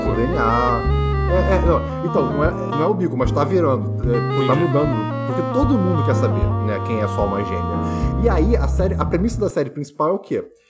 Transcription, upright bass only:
X:1
M:4/4
L:1/8
Q:"Swing" 1/4=76
K:Ab
V:1 name="Upright bass" clef=bass
B,,,2 D,,2 E,,2 B,,2 | A,,2 C,2 B,,2 A,,2 | G,,2 F,,2 C,,2 (3=E,, C,, B,,, |]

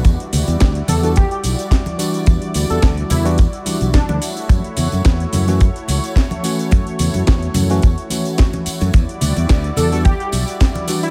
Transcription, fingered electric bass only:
X:1
M:4/4
L:1/16
Q:"Swing 16ths" 1/4=108
K:Edor
V:1 name="Fingered electric bass" clef=bass
E,, z D,, E,, D,, z E,,2 z2 B,,, z4 z | E,, z D,, E,, D,, z E,,2 z3 B,,, z D,, z2 | F,, z E,, F,, E,, z F,,2 z2 C,, z4 z | F,, z E,, F,, E,, z F,,2 E,, z6 F,, |
E,, z D,, E,, D,, z E,,2 z2 B,,, z4 z |]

